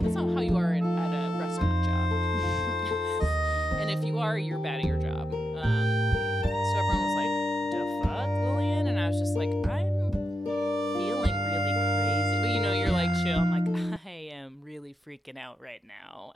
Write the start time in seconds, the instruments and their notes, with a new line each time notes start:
0.00 upright bass F2, steel-string acoustic guitar F3 A3 D#4
0.04 steel-string acoustic guitar F4 A4
0.48 upright bass F3, steel-string acoustic guitar D#4
0.81 steel-string acoustic guitar F4, harmonica A4
1.33 steel-string acoustic guitar F4
1.59 upright bass F2, steel-string acoustic guitar D#4, harmonica C5
2.11 steel-string acoustic guitar A4
2.43 steel-string acoustic guitar F4
2.91 steel-string acoustic guitar A4
3.20 upright bass D#2, steel-string acoustic guitar D#3, harmonica D#5
3.71 upright bass D#3, steel-string acoustic guitar C4
4.02 steel-string acoustic guitar A#4
4.51 steel-string acoustic guitar G4
4.83 upright bass D#2, steel-string acoustic guitar C4
5.32 steel-string acoustic guitar A#4
5.62 upright bass A2, steel-string acoustic guitar G4, harmonica G5
6.11 upright bass G2, steel-string acoustic guitar A#4
6.43 upright bass G2, steel-string acoustic guitar G2, harmonica A#5
6.92 upright bass G3, steel-string acoustic guitar D4
7.24 steel-string acoustic guitar A#4
7.72 steel-string acoustic guitar F4
8.03 upright bass G2, steel-string acoustic guitar D4, harmonica A#4
8.53 steel-string acoustic guitar F4
8.86 steel-string acoustic guitar F4
9.35 steel-string acoustic guitar A#4
9.64 upright bass G2, steel-string acoustic guitar G2
10.12 upright bass G3, steel-string acoustic guitar D4
10.46 steel-string acoustic guitar A#4, harmonica D5
10.94 steel-string acoustic guitar F4
11.24 upright bass G2, steel-string acoustic guitar D4, harmonica F5
11.75 steel-string acoustic guitar A#4
12.07 steel-string acoustic guitar F4
12.54 steel-string acoustic guitar A#4
12.85 upright bass F2, steel-string acoustic guitar F3, harmonica F5
13.35 upright bass F3, steel-string acoustic guitar D#4
13.66 steel-string acoustic guitar A4